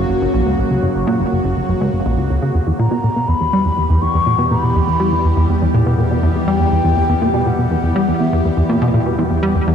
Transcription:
Already playing: F#2 C#3 F#3 A#3 F#4
0.09 F#1
0.21 F#1
0.34 A#1
0.46 C#2
0.58 A#1
0.71 C#2
0.83 F#1
0.95 F#1
1.07 A#2
1.20 F#1
1.32 F#1
1.44 F#1
1.57 F#1
1.69 F#1
1.81 C#2
1.93 F#1
2.05 A#1
2.18 C#2
2.30 C#2
2.42 C#3
2.54 E2 E3 G3 B3 G4
2.67 E2
2.79 A#2 A#5
2.91 B2
3.04 A#2
3.16 B2
3.28 E2 B5
3.41 E2
3.53 G3
3.65 E2
3.77 E2
3.90 E2
4.02 E2 C#6
4.14 E2
4.26 A#2
4.39 B2
4.51 A#2 B5
4.63 B2
4.75 E2
4.88 E2
5.00 G3
5.12 E2
5.25 E2
5.37 E2
5.50 E2
5.62 E2
5.74 A#2
5.86 B2
5.98 A#2
6.11 B2
6.23 E2
6.36 E2
6.47 G3 G5
6.60 E2
6.72 E2
6.85 E2
6.97 E2
7.09 E2
7.22 A#2
7.34 B2
7.45 A#2 F#5
7.59 B2
7.71 E2
7.83 E2
7.96 G3
8.08 E2
8.19 E2 E5
8.33 E2
8.45 E2
8.57 E2
8.69 A#2
8.82 B2
8.94 A#2
9.06 B2
9.18 E2
9.30 E2
9.43 G3
9.55 E2
9.67 E2

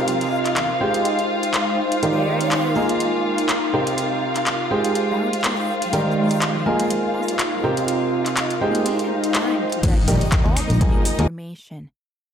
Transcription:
Already playing: C3 D#4 F4 G4 A#4 C5 F5 G5
0.08 closed hi-hat
0.21 closed hi-hat
0.28 C5 G5
0.46 clap, closed hi-hat
0.56 clap, closed hi-hat
0.81 G#3 D#4 G4 G#4 C5 G5
0.94 closed hi-hat
1.05 closed hi-hat
1.19 closed hi-hat
1.43 closed hi-hat
1.54 clap, closed hi-hat
1.92 closed hi-hat
2.03 D#3 D#4 G4 A#4 D5 G5, closed hi-hat
2.19 A#4
2.41 closed hi-hat
2.52 clap, closed hi-hat
2.76 A#3 F4 G#4 A#4 D#5 G#5
2.89 closed hi-hat
3.00 closed hi-hat
3.38 closed hi-hat
3.49 clap, closed hi-hat
3.73 C3 D#4 G4 A#4 C5 G5
3.87 closed hi-hat
3.98 closed hi-hat
4.17 C5 G5
4.36 clap, closed hi-hat
4.47 clap, closed hi-hat
4.71 G#3 D#4 G4 G#4 C5 G5
4.84 closed hi-hat
4.95 closed hi-hat
5.33 closed hi-hat
5.44 clap, closed hi-hat
5.82 closed hi-hat
5.93 D#3 D#4 G4 A#4 D5 G5, closed hi-hat
6.22 A#4
6.31 closed hi-hat
6.42 clap, closed hi-hat
6.66 A#3 F4 G#4 A#4 D#5 G#5
6.80 closed hi-hat
6.90 closed hi-hat
7.28 closed hi-hat
7.39 clap, closed hi-hat
7.64 C3 D#4 G4 A#4 C5 G5
7.77 closed hi-hat
7.88 closed hi-hat
8.08 C5 G5
8.26 clap, closed hi-hat
8.37 clap, closed hi-hat
8.50 closed hi-hat
8.61 G#3 D#4 G4 G#4 C5 G5
8.75 closed hi-hat
8.86 closed hi-hat, swell
8.99 closed hi-hat
9.24 closed hi-hat
9.35 clap, closed hi-hat
9.72 closed hi-hat
9.83 D#2 D#4 D#5, kick, closed hi-hat, crash, impact
10.06 A#1 D#3 D#4 G4 A#4 D5 G5, open hi-hat
10.21 closed hi-hat
10.32 kick, clap, closed hi-hat
10.46 D#2
10.56 F4, finger snap, open hi-hat
10.70 A#1, closed hi-hat
10.81 A#3 F4 G#4 A#4 D#5 G#5, kick, closed hi-hat
11.05 open hi-hat
11.19 D#2 A#3 F4 G#4 A#4 D#5 G#5, closed hi-hat

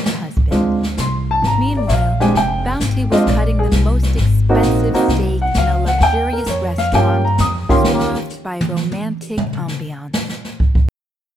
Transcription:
0.05 snare, hi-hat pedal
0.37 muted upright bass stroke, kick
0.51 D2 G#3 C4 D4 F4, brush sweep, snare
0.83 snare
0.97 C2 C6, snare, hi-hat pedal
1.31 A5
1.42 G#1, brush sweep, snare
1.47 A#5
1.77 D5
1.88 A#1 E5, snare, hi-hat pedal
1.92 F5
2.20 G#3 C4 D4 G4 G#5, snare
2.34 F1 G5, brush sweep, snare
2.80 G#1, snare, hi-hat pedal
3.11 G#3 C4 D4 F4 D#5, muted upright bass stroke, snare
3.26 A#1 D5, brush sweep, snare
3.59 G#4
3.71 C2, snare, hi-hat pedal
4.03 snare
4.17 G#1, brush sweep, snare
4.49 A#3 C4 D#4 F#4
4.62 A#1, snare, hi-hat pedal
4.94 A#3 C4 D#4 F#4, muted upright bass stroke, snare
5.08 C2, brush sweep, snare
5.42 F#5
5.54 C#2, snare, hi-hat pedal
5.58 F5
5.86 F#5, snare
5.98 D#2 F#5, brush sweep, snare
6.03 G5
6.33 A#4
6.46 F2 C#5, snare, hi-hat pedal
6.78 F5, snare
6.92 G2 A#3 C#4 F4 G4 G5, brush sweep, snare
7.25 A#5
7.38 F2 D#6, snare, hi-hat pedal
7.69 D#3 A#3 C#4 F4 G4 C6, muted upright bass stroke, kick, snare
7.84 D#2, snare
7.99 snare
8.15 snare
8.29 hi-hat pedal
8.61 high tom
8.76 snare
8.91 high tom
9.21 hi-hat pedal
9.37 mid tom
9.53 mid tom
9.68 snare
10.13 snare, hi-hat pedal
10.29 snare
10.45 snare
10.60 kick
10.75 kick

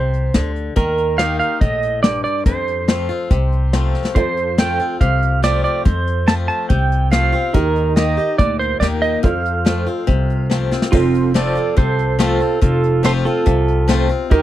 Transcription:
Already playing: C2 C3 C5
0.13 closed hi-hat
0.34 D2 D3, snare, closed hi-hat
0.56 closed hi-hat
0.76 D#2 D#3 A#4, kick, closed hi-hat
0.98 closed hi-hat
1.18 D#3 A#3 D#4 G4 F5, snare, closed hi-hat
1.39 F5, closed hi-hat
1.61 A#1 A2 D#5, kick, closed hi-hat
1.82 closed hi-hat
2.03 G2 D5, snare, closed hi-hat
2.24 D5, closed hi-hat
2.45 F2 C5, kick, closed hi-hat
2.67 closed hi-hat
2.88 F3 A3 C4 F4, snare, closed hi-hat
3.09 C4 F4, closed hi-hat
3.31 C2 C3, kick, closed hi-hat
3.52 closed hi-hat
3.73 F3 A3 C4 F4, snare, closed hi-hat
3.95 snare
4.05 snare
4.14 F2 F4 A4 C5, kick, closed hi-hat
4.37 closed hi-hat
4.58 F3 A3 C4 F4 G5, snare, closed hi-hat
4.79 C4 F4, closed hi-hat
5.01 C2 C3 F5, kick, closed hi-hat
5.22 closed hi-hat
5.43 F3 A3 C4 F4 D5, snare, closed hi-hat
5.64 D5, closed hi-hat
5.85 F2 C5, kick, closed hi-hat
6.07 closed hi-hat
6.27 F3 A3 C4 F4 A5, snare, closed hi-hat
6.48 A5, closed hi-hat
6.69 C2 C3 G5, kick, closed hi-hat
6.92 closed hi-hat
7.11 F3 A3 C4 F4 F5, snare, closed hi-hat
7.32 C4 F4, closed hi-hat
7.53 D#2 D#3 D#4 G4 A#4, kick, closed hi-hat
7.76 closed hi-hat
7.96 D#3 A#3 D#4 G4 D#5, snare, closed hi-hat
8.17 D#4 G4, closed hi-hat
8.38 D2 A#2 D5, kick, closed hi-hat
8.59 C5, closed hi-hat
8.80 D#2 D#3 A#3 D#4 G4 D5, snare, closed hi-hat
9.02 D#5, closed hi-hat
9.22 F2 F4 A4 C5 F5, kick, closed hi-hat
9.45 closed hi-hat
9.65 F3 A3 C4 F4, snare, closed hi-hat
9.86 C4 F4, closed hi-hat
10.07 C2 C3, kick, closed hi-hat
10.30 closed hi-hat
10.50 F3 A3 C4 F4, snare, closed hi-hat
10.71 C4 F4, snare
10.82 snare
10.92 F1 F2 C4 F4 A4 C5, kick, crash
11.14 closed hi-hat
11.34 F3 A3 C4 F4 A4 D5, snare, closed hi-hat
11.55 C4 F4, closed hi-hat
11.77 C2 C3 A4 C5, kick, closed hi-hat
11.99 closed hi-hat
12.19 F3 A3 C4 F4 A4, snare, closed hi-hat
12.40 C4 F4, closed hi-hat
12.62 F1 F2 F4 A4, kick, closed hi-hat
12.83 closed hi-hat
13.03 F3 A3 C4 F4 A4 C5, snare, closed hi-hat
13.25 C4 F4 A4, closed hi-hat
13.46 C2 C3, kick, closed hi-hat
13.68 closed hi-hat
13.88 F3 A3 C4 F4, snare, closed hi-hat
14.09 C4 F4, closed hi-hat
14.30 D#2 D#3 D#4 G4 A#4, kick, closed hi-hat

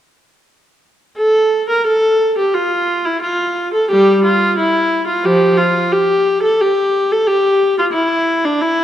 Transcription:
1.17 A4
1.70 A#4
1.87 A4
2.38 G4
2.53 F4
3.05 E4
3.22 F4
3.74 A4
3.91 G3 G4
4.24 F4
4.58 E4
5.07 F4
5.24 F3 G4
5.57 F4
5.92 G4
6.43 A4
6.60 G4
7.12 A4
7.27 G4
7.78 F4
7.93 E4
8.45 D4
8.61 E4

